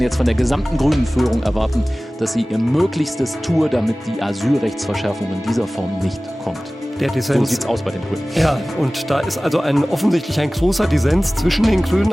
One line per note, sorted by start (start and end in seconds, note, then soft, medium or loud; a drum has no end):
0.00 1.96 C3 medium
0.00 1.96 F3 medium
0.00 1.95 A3 medium
0.00 0.11 E5 medium
0.12 0.46 D2 medium
0.12 0.38 B3 medium
0.12 closed hi-hat soft
0.12 djembe slap medium
0.12 shaker medium
0.26 closed hi-hat soft
0.26 djembe bass medium
0.26 shaker soft
0.39 0.52 D4 medium
0.39 kick loud
0.39 closed hi-hat medium
0.39 shaker soft
0.52 0.86 D1 loud
0.52 djembe tone medium
0.52 djembe bass medium
0.52 shaker soft
0.65 0.79 E5 medium
0.65 low woodblock medium
0.65 shaker medium
0.79 closed hi-hat soft
0.79 djembe bass medium
0.79 shaker soft
0.92 1.35 D2 medium
0.92 1.05 E4 medium
0.92 kick loud
0.92 snare medium
0.92 closed hi-hat medium
0.92 shaker soft
1.06 shaker soft
1.19 1.33 E4 medium
1.19 closed hi-hat soft
1.19 djembe slap medium
1.19 djembe tone medium
1.19 low woodblock medium
1.19 shaker medium
1.26 closed hi-hat medium
1.33 1.42 C2 medium
1.33 closed hi-hat soft
1.33 shaker soft
1.46 1.59 E4 medium
1.46 kick loud
1.46 closed hi-hat medium
1.46 shaker soft
1.60 1.94 C2 medium
1.60 1.72 G#4 loud
1.60 shaker soft
1.73 1.81 E5 medium
1.73 closed hi-hat soft
1.73 djembe tone medium
1.73 shaker medium
1.87 closed hi-hat soft
1.87 shaker soft
1.99 6.24 B2 medium
1.99 6.24 E3 medium
1.99 10.53 A3 medium
1.99 6.24 E4 medium
1.99 2.25 E4 medium
1.99 4.12 A4 medium
1.99 shaker soft
2.13 shaker soft
2.26 2.52 E5 medium
2.26 djembe slap medium
2.26 shaker medium
2.40 shaker soft
2.53 2.79 B3 medium
2.53 shaker soft
2.67 djembe tone medium
2.67 shaker soft
2.79 2.93 D4 medium
2.79 djembe bass medium
2.79 low woodblock medium
2.79 shaker medium
2.94 shaker soft
3.07 3.20 E5 medium
3.07 shaker soft
3.21 djembe tone medium
3.21 shaker soft
3.33 3.59 E4 medium
3.33 djembe slap medium
3.33 shaker medium
3.47 djembe bass medium
3.47 shaker soft
3.60 3.86 E5 medium
3.60 shaker soft
3.74 djembe slap soft
3.74 djembe tone medium
3.74 djembe bass medium
3.87 4.13 B3 medium
3.87 shaker medium
4.00 djembe slap soft
4.00 shaker soft
4.13 4.27 D4 medium
4.13 6.25 G#4 medium
4.13 shaker soft
4.28 shaker soft
4.40 4.54 E5 medium
4.40 djembe slap medium
4.40 shaker medium
4.55 shaker soft
4.67 4.93 E4 medium
4.67 shaker soft
4.81 djembe tone medium
4.81 shaker soft
4.94 5.20 E5 medium
4.94 djembe bass medium
4.94 low woodblock medium
4.94 shaker medium
5.08 shaker soft
5.21 5.47 B3 medium
5.21 shaker soft
5.35 shaker soft
5.47 5.61 D4 medium
5.47 djembe slap medium
5.47 djembe tone medium
5.47 low woodblock soft
5.47 shaker medium
5.62 shaker soft
5.74 5.88 E5 medium
5.74 shaker soft
6.01 6.27 E4 medium
6.01 djembe tone medium
6.01 djembe bass medium
6.01 shaker medium
6.15 shaker soft
6.28 10.53 C3 medium
6.28 10.53 F3 medium
6.28 10.53 D4 medium
6.28 10.53 A4 medium
6.28 6.54 E5 medium
6.28 shaker soft
6.42 shaker soft
6.55 6.80 B3 medium
6.55 djembe slap medium
6.55 shaker medium
6.69 shaker soft
6.82 6.95 D4 medium
6.82 shaker soft
6.96 djembe tone medium
6.96 shaker soft
7.08 7.22 E5 medium
7.08 djembe bass medium
7.08 low woodblock medium
7.08 shaker medium
7.23 shaker soft
7.35 7.61 E4 medium
7.35 shaker soft
7.50 djembe tone medium
7.50 shaker soft
7.61 7.88 E5 medium
7.61 djembe slap medium
7.61 shaker medium
7.76 djembe bass medium
7.76 shaker soft
7.89 8.14 B3 medium
7.89 shaker soft
8.03 djembe slap medium
8.03 djembe tone medium
8.03 djembe bass medium
8.16 8.29 D4 medium
8.16 shaker medium
8.30 djembe slap soft
8.30 shaker soft
8.43 8.56 E5 medium
8.43 shaker soft
8.57 shaker soft
8.69 8.95 E4 medium
8.69 djembe slap medium
8.69 shaker medium
8.83 shaker soft
8.96 9.22 E5 medium
8.96 shaker soft
9.10 djembe tone medium
9.10 shaker soft
9.23 9.48 B3 medium
9.23 djembe bass medium
9.23 low woodblock medium
9.23 shaker medium
9.37 shaker soft
9.50 9.63 D4 medium
9.50 shaker soft
9.64 shaker soft
9.76 9.90 B3 medium
9.76 djembe slap medium
9.76 djembe tone medium
9.76 low woodblock medium
9.76 shaker medium
9.90 10.02 E5 medium
9.90 shaker soft
10.03 10.16 E4 medium
10.03 shaker soft
10.17 shaker soft
10.30 10.38 D5 medium
10.30 djembe tone medium
10.30 djembe bass medium
10.30 shaker medium
10.44 shaker soft
10.56 12.08 E3 medium
10.56 12.08 A3 medium
10.56 12.08 E4 medium
10.56 10.82 E4 medium
10.56 12.08 A4 medium
10.56 kick loud
10.56 closed hi-hat medium
10.56 shaker soft
10.71 shaker soft
10.82 11.18 E2 loud
10.82 11.09 E5 medium
10.82 djembe slap medium
10.82 shaker medium
10.98 closed hi-hat soft
10.98 shaker soft
11.10 11.36 B3 medium
11.10 kick loud
11.10 closed hi-hat medium
11.10 shaker soft
11.24 11.58 E1 loud
11.24 djembe tone medium
11.24 shaker soft
11.37 11.49 B3 medium
11.37 11.50 D4 medium
11.37 djembe bass loud
11.37 low woodblock medium
11.37 shaker medium
11.51 shaker soft
11.64 12.06 E2 medium
11.64 12.08 C4 medium
11.64 11.77 E5 medium
11.64 kick loud
11.64 snare medium
11.64 closed hi-hat medium
11.64 shaker soft
11.77 closed hi-hat soft
11.77 djembe tone medium
11.77 shaker soft
11.90 12.08 E4 medium
11.90 djembe slap medium
11.90 shaker medium
12.04 12.08 D2 medium
12.04 closed hi-hat soft
12.04 djembe bass medium
12.04 shaker soft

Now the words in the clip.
jetzt von der gesamten grünen Führung erwarten, dass sie ihr Möglichstes tue, damit die Asylrechtsverschärfung in dieser Form nicht kommt. Der Dissens, so sieht's aus bei den Grünen. Ja, und da ist also ein offensichtlich ein großer Dissens zwischen den Grünen.